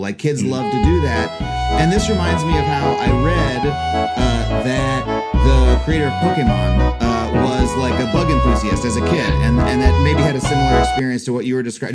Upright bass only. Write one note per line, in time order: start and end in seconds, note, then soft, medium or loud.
0.83 1.20 E2 medium
1.40 1.77 B1 medium
1.96 2.32 E2 medium
2.51 2.87 E2 medium
3.07 3.43 A1 medium
3.63 4.00 E2 medium
4.19 4.56 A1 medium
4.76 5.13 A1 medium
5.34 5.71 B1 medium
5.91 6.27 F#2 medium
6.47 6.83 B1 medium
7.03 7.39 D#2 medium
7.59 7.95 E2 medium
8.14 8.51 B1 medium
8.71 9.09 E2 medium
9.28 9.56 C#2 medium
9.59 9.83 D#2 medium
9.85 10.22 E2 medium
10.43 10.79 B1 medium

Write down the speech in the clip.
Like kids mm-hmm. love to do that, and this reminds me of how I read uh, that the creator of Pokemon uh, mm-hmm. was like a bug enthusiast as a kid, yeah. and and that maybe had a similar experience to what you were describing.